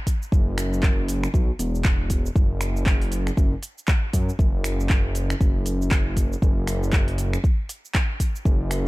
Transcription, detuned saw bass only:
0.32 F#1
1.34 B1
1.59 E1
2.35 F#1
3.37 F#1
4.13 F#2
4.39 F#1
5.41 F#1
6.42 F#1
8.45 F#1

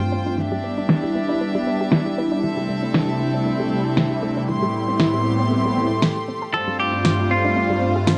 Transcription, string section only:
Already playing: F4 C5 G5
0.38 D4 G4 E5
2.43 C4 A4
4.48 A3 G4 C6
6.54 G3 F4 C5

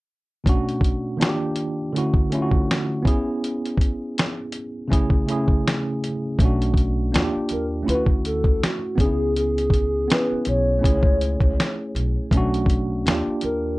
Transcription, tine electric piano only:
0.44 B2 A3 C#4 D4
0.49 F#4
1.17 D#3 A#3 D4
1.21 F4 F#4
1.29 G4
1.93 D3 A3 C#4
1.97 E4 F#4
2.30 D3 A3 C#4
2.35 E4 F4
2.42 F#4
3.03 B3 C#4 E4
3.08 G#4
4.88 C#3 A3 C#4
4.92 E4 G#4
5.26 C#3 A3 C#4 E4
5.32 G#4
6.40 A3 C#4 D4
6.45 F#4
7.12 A#3 D4 F4
7.18 F#4
7.24 G4
7.83 A3 C#4 E4
7.88 F4
7.95 F#4
8.95 B3 C#4 D4
9.01 G#4
9.06 E4
10.08 B3 C#4 E4
10.13 G#4
10.79 A3 C#4 E4
10.84 G#4
12.32 A3 C#4 D4
12.37 F#4
13.06 A#3 D4 F4
13.11 G4

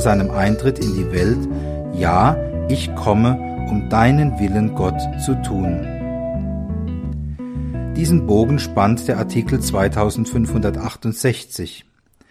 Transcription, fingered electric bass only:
Already playing: B1
0.81 A1
1.16 C#2
1.50 D2
2.02 D2
2.18 B1
2.53 E2
3.57 B1
3.92 D2
4.26 D2
4.78 D2
4.96 C#2
5.30 B1
6.34 D2
6.69 E2
7.03 D2
7.55 D2
7.73 B1
8.07 E2
9.11 B1
9.46 C#2
9.80 D2
10.32 D2
10.50 C#2
10.84 B1

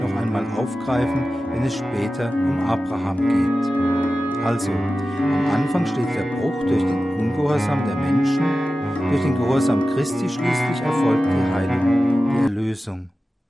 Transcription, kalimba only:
0.00 E4
0.28 E4
0.57 B3
0.87 C#4
1.16 D#4
1.45 E4
1.73 D#4
2.03 B3
2.32 C#4
2.61 D#4
2.90 F4
3.18 C#4
3.47 A#3
3.75 C#4
4.03 D#4
4.32 F4
4.61 D4
4.89 B3
5.18 C#4
5.46 D4
5.74 E4
6.03 D#4
6.32 B3
6.61 C#4
6.90 D#4
7.20 F4
7.49 D#4
7.79 B3
8.08 C#4
8.38 D#4
8.67 F4
8.96 D#4
9.24 B3
9.53 C#4
9.81 D#4
10.10 F4
10.39 D#4
10.67 B3
10.96 C#4
11.24 D#4
11.52 F4
11.82 C#4
12.10 A#3
12.39 C#4

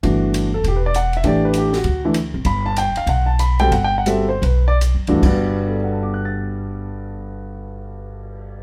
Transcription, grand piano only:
0.03 E3 A3 D4 F#4
0.54 A4
0.68 G4
0.76 B4
0.86 D5
0.96 F#5
1.17 E5
1.24 E3 A3 D4 G4 D5
1.45 B4
1.58 G4
1.76 F#4
2.05 E3 A3 D4 E4
2.46 B5
2.66 A5
2.78 G5
2.97 F5
3.09 F#5
3.26 A5
3.40 B5
3.60 G3 C4 F#4 A4 G5
3.73 F#5
3.84 G5
3.98 F#5
4.06 G3 C4 F#4 A4 E5
4.29 C5
4.44 B4
4.68 D5
5.08 G2 E3 A3 D4 F#4
5.23 G2 G3 B3 F#4 D5
5.68 A4
5.76 D5
5.84 F#5
5.93 A5
6.03 D6
6.14 F#6
6.25 A6

